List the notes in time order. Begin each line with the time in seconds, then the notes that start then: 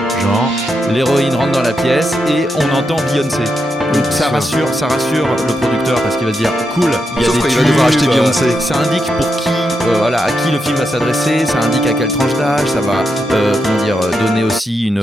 Already playing: A#3 F4 A4 A#4 D5 F5 C6, reverse cymbal
0.10 closed hi-hat, cabasa
0.20 closed hi-hat, cabasa
0.34 cabasa
0.58 closed hi-hat, cabasa
0.68 F3 E4 F4 A4 C5 E5 D6, closed hi-hat, cabasa
0.82 cabasa
1.06 F3 E4 F4 A4 C5 E5, closed hi-hat, cabasa
1.13 G5, closed hi-hat, cabasa
1.30 cabasa
1.38 F3 E4 F4 A4 C5 E5
1.54 closed hi-hat, cabasa
1.64 closed hi-hat, cabasa
1.78 F3 E4 F4 A4 C5 E5, cabasa
2.02 closed hi-hat, cabasa
2.12 F3 E4 F4 A4 C5 E5, closed hi-hat, cabasa
2.27 cabasa
2.50 closed hi-hat, cabasa
2.60 D3 D4 F4 A4 C5 D5, closed hi-hat, cabasa
2.74 A4, cabasa
2.98 D3 D4 F4 A4 C5 D5, closed hi-hat, cabasa
3.08 closed hi-hat, cabasa
3.22 cabasa
3.32 D3 D4 F4 A4 C5 D5
3.36 E5
3.46 closed hi-hat, cabasa
3.56 closed hi-hat, cabasa
3.70 cabasa
3.80 D3 D4 F4 A4 C5 D5
3.94 closed hi-hat, cabasa
4.04 closed hi-hat, cabasa
4.19 cabasa
4.29 C4
4.42 closed hi-hat, cabasa
4.46 G4
4.52 C3 E4 G4 A#4 C5 E5, closed hi-hat, cabasa
4.67 cabasa
4.90 C3 E4 G4 A#4 C5 E5, closed hi-hat, cabasa
5.00 closed hi-hat, cabasa
5.15 D5, cabasa
5.24 C3 E4 G4 A#4 C5 E5
5.38 closed hi-hat, cabasa
5.49 closed hi-hat, cabasa
5.62 C3 E4 G4 A#4 C5 E5, cabasa
5.86 closed hi-hat, cabasa
5.96 E4 G4 A#4 C5 E5, closed hi-hat, cabasa
6.11 cabasa
6.20 A#3
6.33 F5, closed hi-hat, cabasa
6.44 A#3 F4 A4 A#4 D5 F5, closed hi-hat, cabasa
6.59 cabasa
6.82 A#3 F4 A4 A#4 D5 F5, closed hi-hat, cabasa
6.92 closed hi-hat, cabasa
7.07 cabasa
7.16 A#3 F4 A4 A#4 D5 F5 C6
7.30 closed hi-hat, cabasa
7.40 closed hi-hat, cabasa
7.54 cabasa
7.64 A#3 F4 A4 A#4 D5 F5
7.78 closed hi-hat, cabasa
7.88 closed hi-hat, cabasa
8.02 cabasa
8.26 closed hi-hat, cabasa
8.36 F3 E4 F4 A4 C5 E5, closed hi-hat, cabasa
8.50 cabasa
8.74 F3 E4 F4 A4 C5 E5, closed hi-hat, cabasa
8.84 closed hi-hat, cabasa
8.95 C5, cabasa
9.08 F3 E4 F4 A4 C5 E5
9.22 G5, closed hi-hat, cabasa
9.32 closed hi-hat, cabasa
9.46 F3 E4 F4 A4 C5 E5, cabasa
9.70 closed hi-hat, cabasa
9.80 F3 E4 F4 A4 C5 E5, closed hi-hat, cabasa
9.94 cabasa
10.18 closed hi-hat, cabasa
10.28 D3 D4 F4 A4 C5 D5, closed hi-hat, cabasa
10.42 A4 E5, cabasa
10.66 D3 D4 F4 A4 C5 D5, closed hi-hat, cabasa
10.76 closed hi-hat, cabasa
10.90 cabasa
11.00 D3 D4 F4 A4 C5 D5
11.14 closed hi-hat, cabasa
11.24 closed hi-hat, cabasa
11.38 cabasa
11.48 D3 D4 F4 A4 C5 D5
11.62 closed hi-hat, cabasa
11.72 closed hi-hat, cabasa
11.86 cabasa
11.96 C4
12.10 closed hi-hat, cabasa
12.20 C3 E4 G4 A#4 C5 E5, closed hi-hat, cabasa
12.34 cabasa
12.40 G4
12.58 C3 E4 G4 A#4 C5 E5, closed hi-hat, cabasa
12.68 closed hi-hat, cabasa
12.74 D5
12.83 cabasa
12.92 C3 E4 G4 A#4 C5 E5
13.06 closed hi-hat, cabasa
13.16 closed hi-hat, cabasa
13.30 C3 E4 G4 A#4 C5 E5, cabasa
13.54 closed hi-hat, cabasa
13.64 E4 G4 A#4 C5 E5, closed hi-hat, cabasa
13.79 cabasa
13.88 A#4
14.02 closed hi-hat, cabasa
14.12 A#3 F4 A4 A#4 D5 F5, closed hi-hat, cabasa
14.27 cabasa
14.50 A#3 F4 A4 A#4 D5 F5, closed hi-hat, cabasa